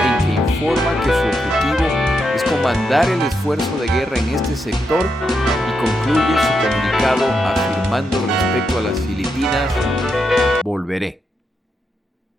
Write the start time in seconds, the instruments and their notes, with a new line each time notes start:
Already playing: upright bass E2, trombone section B2 D3 E3 G#3 D4 F#4, trumpet section F#4 B4 D5 G#5
0.18 upright bass F#2, hi-hat pedal, high tom
0.36 grand piano A3 B3 C#4 E4 G4, floor tom
0.48 upright bass C#2, kick, crash
0.56 upright bass A1
0.65 upright bass G1, saxophone section D3 G3 B3 F#4
0.76 upright bass A1, saxophone section E3 B3 C#4 G4, trumpet section A4 B4 C#5 G5, kick, snare, hi-hat pedal, ride
0.92 saxophone section G3 C#4 E4, grand piano A3 B3 C#4 E4 G4
0.96 saxophone section A4
1.04 upright bass B1, saxophone section G3 C#4 E4 B4, kick, ride
1.32 upright bass C#2, kick, snare, hi-hat pedal, ride
1.50 saxophone section C4 F#4 A4 E5, trumpet section F#4 C5 D5 E5
1.60 upright bass D2, kick, ride
1.71 saxophone section C5
1.78 saxophone section C4 F#4 A4 D5, kick, crash
1.88 upright bass C2, grand piano A3 C4 D4 E4 F#4, hi-hat pedal
2.07 kick, ride
2.17 upright bass E2, saxophone section A3 E4 F#4 C5, ride
2.38 saxophone section A3 E4 F#4 C5
2.46 upright bass F#2, saxophone section G3 C4 E4 B4, kick, snare, hi-hat pedal, ride
2.63 saxophone section G3 C#4 E4 A4, ride
2.74 upright bass A2, kick, ride
3.02 upright bass B2, kick, snare, hi-hat pedal, ride
3.20 trumpet section A4 B4 C#5 G5, ride
3.31 upright bass G2, kick, ride
3.58 upright bass F#2, grand piano A3 B3 C#4 E4 G4, kick, snare, hi-hat pedal, ride
3.76 muted upright bass stroke, snare
3.87 upright bass E2, trumpet section A4 B4 C#5 G5, kick, ride
4.04 muted upright bass stroke
4.15 upright bass D2, kick, snare, hi-hat pedal, ride
4.33 grand piano A3 B3 C#4 E4 G4
4.43 upright bass C#2, kick, ride
4.61 muted upright bass stroke
4.72 upright bass B1, kick, snare, hi-hat pedal, ride
4.89 trumpet section F#4 C5 D5 E5, muted upright bass stroke
5.00 upright bass D2, kick, ride
5.19 saxophone section E3 A3 C4 F#4
5.29 upright bass C2, saxophone section E3 A3 C4 G4, kick, snare, hi-hat pedal, ride
5.46 saxophone section F#3 C4 E4 A4, trumpet section F#4 C5 D5 E5, snare, ride
5.57 upright bass B1
5.86 upright bass A1, kick, snare, hi-hat pedal, ride
6.03 saxophone section G3 C4 E4 B4, ride
6.14 upright bass D2, grand piano A#3 C#4 D#4 F4 G4, saxophone section C4 F#4 A4 E5, kick, ride
6.30 grand piano A3 C4 D4 E4 F#4
6.35 saxophone section C4 F#4 A4 E5
6.43 upright bass B1, kick, snare, hi-hat pedal, ride
6.59 saxophone section A3 E4 F#4 C5, trumpet section F#4 C5 D5 E5
6.71 upright bass A1, kick, ride
6.90 saxophone section F#3 C4 E4 A4
6.99 upright bass D2, kick, snare, hi-hat pedal, ride
7.17 saxophone section C#4 G4 B4 E5, muted upright bass stroke, snare, ride
7.27 upright bass A2
7.37 upright bass G2
7.47 upright bass E2
7.55 upright bass F#2, trumpet section A4 B4 C#5 G5, kick, snare, hi-hat pedal, ride
7.73 ride
7.84 upright bass G2, kick, ride
8.11 upright bass G2, grand piano A3 B3 C#4 E4 G4, kick, snare, hi-hat pedal, ride
8.29 trumpet section A#4 C#5 E5 F#5
8.39 upright bass F#2, grand piano F#3 A#3 C#4 E4 F#4, kick, ride
8.68 upright bass E2, kick, snare, hi-hat pedal, ride
8.85 grand piano F#3 A#3 C#4 E4 F#4
8.96 upright bass D2, kick, ride
9.24 upright bass C#2, kick, snare, hi-hat pedal, ride
9.41 trumpet section A4 B4 D5 F#5, ride
9.52 upright bass B1, kick, ride
9.70 kick, crash
9.74 saxophone section D3 A3 B3 F#4
9.79 upright bass F#1, grand piano A3 B3 C#4 D4 F#4, hi-hat pedal
9.98 saxophone section F#3 B3 D4 A4, snare, ride
10.09 upright bass A1, saxophone section A3 D4 F#4 B4, kick, ride
10.28 saxophone section A3 D4 F#4 B4
10.37 upright bass C#2, trumpet section A4 B4 D5 F#5, kick, snare, hi-hat pedal, ride
10.54 muted upright bass stroke, ride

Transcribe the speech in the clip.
en que informa que su objetivo es comandar el esfuerzo de guerra en este sector y concluye su comunicado afirmando respecto a las Filipinas, volveré.